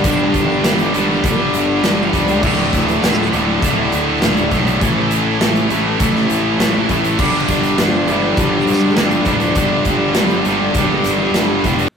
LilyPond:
<<
  \new Staff \with { instrumentName = "Distorted electric guitar" } { \time 4/4 \key g \lydian \tempo 4 = 101 <g, d g b d' g'>2 <g, d g b d' g'>2 | <d, a, d a e'>2 <d, a, d a e'>2 | <a, e a cis' e' a'>2 <a, e a cis' e' a'>2 | <g, d g b d' g'>2 <g, d g b d' g'>2 |
<g, d g b d' g'>2 <g, d g b d' g'>2 | }
  \new Staff \with { instrumentName = "Distorted electric guitar" } { \clef bass \time 4/4 \key g \lydian <g, d g>4 <g, d g>8 <g, d g>8 <g, d g>4 <g, d g>8 <g, d g>8 | <d, a, d>4 <d, a, d>8 <d, a, d>8 <d, a, d>4 <d, a, d>8 <d, a, d>8 | <a, e a>4 <a, e a>8 <a, e a>8 <a, e a>4 <a, e a>8 <a, e a>8 | <g, d g>4 <g, d g>8 <g, d g>8 <g, d g>4 <g, d g>8 <g, d g>8 |
<g, d g>4 <g, d g>8 <g, d g>8 <g, d g>4 <g, d g>8 <g, d g>8 | }
  \new Staff \with { instrumentName = "Distorted electric guitar" } { \clef bass \time 4/4 \key g \lydian <g, d g>4 <g, d g>8 <g, d g>8 <g, d g>4 <g, d g>8 <g, d g>8 | <d, a, d>4 <d, a, d>8 <d, a, d>8 <d, a, d>4 <d, a, d>8 <d, a, d>8 | <a, e a>4 <a, e a>8 <a, e a>8 <a, e a>4 <a, e a>8 <a, e a>8 | <g, d g>4 <g, d g>8 <g, d g>8 <g, d g>4 <g, d g>8 <g, d g>8 |
<g, d g>4 <g, d g>8 <g, d g>8 <g, d g>4 <g, d g>8 <g, d g>8 | }
  \new Staff \with { instrumentName = "Fingered electric bass" } { \clef bass \time 4/4 \key g \lydian g,,4 g,,8 g,,8 g,,8 g,,8 g,,8 cis,8 | d,,8 d,,8 d,,8 d,,8 d,,8 d,8 d,,8 b,,8 | a,,4 a,,8 a,,8 a,,8 a,,8 a,,8 a,,8 | g,,8 g,,8 g,,8 g,,8 g,,8 g,8 g,,8 d,,8 |
g,,4 g,,8 g,,8 g,,8 g,,8 g,,8 e,,8 | }
  \new DrumStaff \with { instrumentName = "Drums" } \drummode { \time 4/4 <hh bd>8 <hh bd>8 <hh sn>16 hh16 hh8 <hh bd>8 hh8 <hh sn>8 <hh bd>16 hh16 | <cymc bd>8 <hh bd>16 hh16 <hh sn>8 hh8 <hh bd>8 hh8 <hh sn>16 hh16 <hh bd>16 hh16 | <hh bd>8 hh8 <hh sn>16 hh16 hh8 <hh bd>16 sn16 hh8 <hh sn>8 <hh bd>16 hh16 | <cymc bd>8 <hh bd>16 hh16 <hh sn>8 hh8 <hh bd>8 hh8 <hh sn>16 hh16 <hh bd>16 hh16 |
<hh bd>8 <hh bd>8 <hh sn>16 hh16 hh8 <hh bd>8 hh8 <hh sn>8 <hh bd>16 hh16 | }
>>